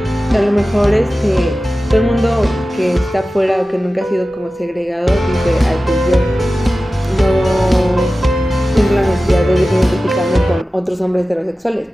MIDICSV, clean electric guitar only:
0, 0, Header, 1, 2, 480
1, 0, Start_track
1, 0, Tempo, 528634
1, 764, Time_signature, 4, 2, 24, 8
1, 9640, End_track
2, 0, Start_track
2, 0, Title_t, "Clean electric guitar"
2, 0, Program_c, 0, 27
2, 49, Note_on_c, 0, 69, 71
2, 57, Note_on_c, 0, 60, 55
2, 283, Note_off_c, 0, 60, 0
2, 286, Note_off_c, 0, 69, 0
2, 286, Note_on_c, 0, 67, 67
2, 294, Note_on_c, 0, 60, 53
2, 522, Note_off_c, 0, 67, 0
2, 525, Note_on_c, 0, 65, 74
2, 529, Note_off_c, 0, 60, 0
2, 534, Note_on_c, 0, 57, 52
2, 765, Note_off_c, 0, 65, 0
2, 769, Note_off_c, 0, 57, 0
2, 772, Note_on_c, 0, 69, 94
2, 777, Note_on_c, 0, 60, 73
2, 1006, Note_off_c, 0, 69, 0
2, 1010, Note_on_c, 0, 72, 73
2, 1012, Note_off_c, 0, 60, 0
2, 1016, Note_on_c, 0, 64, 61
2, 1248, Note_off_c, 0, 72, 0
2, 1251, Note_off_c, 0, 64, 0
2, 1254, Note_on_c, 0, 71, 72
2, 1263, Note_on_c, 0, 62, 55
2, 1491, Note_off_c, 0, 71, 0
2, 1495, Note_off_c, 0, 62, 0
2, 1495, Note_on_c, 0, 69, 73
2, 1501, Note_on_c, 0, 60, 57
2, 1732, Note_off_c, 0, 69, 0
2, 1735, Note_off_c, 0, 60, 0
2, 1740, Note_on_c, 0, 67, 65
2, 1749, Note_on_c, 0, 60, 55
2, 1964, Note_off_c, 0, 67, 0
2, 1975, Note_on_c, 0, 67, 68
2, 1979, Note_off_c, 0, 60, 0
2, 1984, Note_on_c, 0, 59, 57
2, 2213, Note_off_c, 0, 67, 0
2, 2217, Note_off_c, 0, 59, 0
2, 2218, Note_on_c, 0, 69, 73
2, 2228, Note_on_c, 0, 60, 61
2, 2666, Note_off_c, 0, 69, 0
2, 2672, Note_off_c, 0, 60, 0
2, 4616, Note_on_c, 0, 69, 102
2, 4623, Note_on_c, 0, 60, 71
2, 4854, Note_off_c, 0, 69, 0
2, 4857, Note_on_c, 0, 72, 80
2, 4858, Note_off_c, 0, 60, 0
2, 4864, Note_on_c, 0, 64, 61
2, 5090, Note_off_c, 0, 72, 0
2, 5094, Note_on_c, 0, 71, 76
2, 5099, Note_off_c, 0, 64, 0
2, 5105, Note_on_c, 0, 65, 60
2, 5330, Note_off_c, 0, 71, 0
2, 5333, Note_on_c, 0, 69, 80
2, 5338, Note_off_c, 0, 65, 0
2, 5341, Note_on_c, 0, 60, 64
2, 5569, Note_off_c, 0, 60, 0
2, 5573, Note_off_c, 0, 69, 0
2, 5575, Note_on_c, 0, 67, 73
2, 5580, Note_on_c, 0, 60, 55
2, 5798, Note_off_c, 0, 67, 0
2, 5809, Note_on_c, 0, 67, 76
2, 5813, Note_off_c, 0, 60, 0
2, 5817, Note_on_c, 0, 59, 60
2, 6050, Note_off_c, 0, 67, 0
2, 6053, Note_on_c, 0, 71, 85
2, 6054, Note_off_c, 0, 59, 0
2, 6058, Note_on_c, 0, 65, 69
2, 6502, Note_off_c, 0, 71, 0
2, 6505, Note_off_c, 0, 65, 0
2, 6530, Note_on_c, 0, 69, 117
2, 6535, Note_on_c, 0, 60, 84
2, 6767, Note_off_c, 0, 69, 0
2, 6771, Note_off_c, 0, 60, 0
2, 6771, Note_on_c, 0, 74, 76
2, 6776, Note_on_c, 0, 65, 60
2, 7009, Note_off_c, 0, 74, 0
2, 7012, Note_off_c, 0, 65, 0
2, 7014, Note_on_c, 0, 72, 77
2, 7022, Note_on_c, 0, 65, 62
2, 7244, Note_off_c, 0, 72, 0
2, 7247, Note_on_c, 0, 71, 76
2, 7254, Note_off_c, 0, 65, 0
2, 7255, Note_on_c, 0, 62, 64
2, 7484, Note_off_c, 0, 71, 0
2, 7488, Note_on_c, 0, 69, 86
2, 7490, Note_off_c, 0, 62, 0
2, 7496, Note_on_c, 0, 60, 71
2, 7712, Note_off_c, 0, 69, 0
2, 7723, Note_off_c, 0, 60, 0
2, 7723, Note_on_c, 0, 69, 77
2, 7734, Note_on_c, 0, 60, 60
2, 7961, Note_off_c, 0, 60, 0
2, 7963, Note_off_c, 0, 69, 0
2, 7964, Note_on_c, 0, 67, 78
2, 7972, Note_on_c, 0, 60, 63
2, 8200, Note_off_c, 0, 67, 0
2, 8203, Note_on_c, 0, 65, 86
2, 8207, Note_off_c, 0, 60, 0
2, 8211, Note_on_c, 0, 57, 62
2, 8442, Note_off_c, 0, 65, 0
2, 8443, Note_on_c, 0, 69, 108
2, 8446, Note_off_c, 0, 57, 0
2, 8450, Note_on_c, 0, 62, 79
2, 8680, Note_off_c, 0, 69, 0
2, 8684, Note_on_c, 0, 72, 86
2, 8685, Note_off_c, 0, 62, 0
2, 8691, Note_on_c, 0, 64, 67
2, 8921, Note_off_c, 0, 72, 0
2, 8925, Note_off_c, 0, 64, 0
2, 8926, Note_on_c, 0, 71, 82
2, 8934, Note_on_c, 0, 62, 66
2, 9161, Note_off_c, 0, 71, 0
2, 9165, Note_on_c, 0, 69, 84
2, 9166, Note_off_c, 0, 62, 0
2, 9174, Note_on_c, 0, 60, 66
2, 9401, Note_off_c, 0, 69, 0
2, 9404, Note_on_c, 0, 67, 79
2, 9405, Note_off_c, 0, 60, 0
2, 9411, Note_on_c, 0, 62, 57
2, 9633, Note_off_c, 0, 67, 0
2, 9640, Note_off_c, 0, 62, 0
2, 9640, End_track
0, 0, End_of_file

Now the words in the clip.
O sea, a lo mejor este todo el mundo que está fuera o que nunca ha sido como segregado dice, ay, pues yo no tengo la necesidad de identificarme con otros hombres heterosexuales.